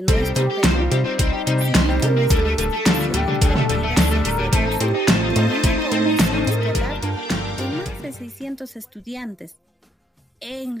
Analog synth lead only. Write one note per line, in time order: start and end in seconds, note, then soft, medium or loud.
0.08 0.21 A4 loud
0.36 0.65 G4 loud
0.63 1.19 F4 loud
1.20 2.04 D#4 loud
2.02 2.32 A#4 loud
2.31 2.58 A4 loud
2.59 2.88 A4 loud
2.86 3.14 F4 loud
3.14 3.40 G4 loud
3.42 4.21 A4 loud
4.25 4.55 A#4 loud
4.54 4.83 A4 loud
4.81 5.10 G4 loud
5.09 5.66 F4 loud
5.65 6.48 D#4 medium
6.48 7.05 A#4 loud
7.04 7.31 A4 loud
7.31 7.60 A4 loud
7.59 8.70 G4 medium